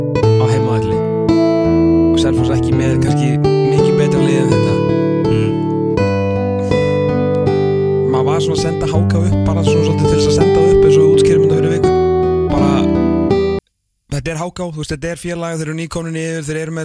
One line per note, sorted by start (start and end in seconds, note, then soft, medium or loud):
0.00 0.18 B2 medium
0.00 0.22 D3 medium
0.00 0.19 D4 soft
0.00 0.14 B4 medium
0.15 0.22 B4 medium
0.23 1.65 A2 medium
0.23 1.28 A4 loud
0.59 3.04 A3 soft
0.92 3.03 E3 medium
1.29 3.08 E4 loud
1.65 3.08 E2 medium
2.37 2.72 B2 medium
2.72 3.07 C3 medium
3.07 5.93 D3 medium
3.44 3.78 G4 medium
3.78 5.93 F#3 medium
3.78 4.51 A4 loud
4.17 4.88 E4 soft
4.52 5.94 A2 medium
4.52 5.24 B4 loud
4.89 5.94 E4 medium
5.25 5.97 A4 medium
5.97 8.90 G2 medium
5.97 6.70 B4 medium
6.36 7.07 B3 soft
6.71 7.45 D3 medium
6.71 7.45 B4 loud
7.09 8.90 B3 soft
7.46 8.90 D3 medium
7.46 8.57 G4 medium
8.58 8.90 G4 soft
8.94 11.80 G2 medium
9.32 11.81 D4 soft
9.67 10.39 D3 medium
9.67 10.03 A4 loud
10.04 10.40 A4 medium
10.40 11.12 D3 medium
10.40 11.84 G4 medium
11.14 11.85 D3 medium
11.51 11.81 B3 soft
11.84 13.29 E2 medium
11.84 12.49 F#4 medium
12.23 12.94 B3 soft
12.50 13.28 D4 medium
12.58 13.59 G3 medium
12.58 13.29 E4 medium
12.95 13.59 B3 soft
13.30 13.59 E2 medium
13.30 13.59 G4 medium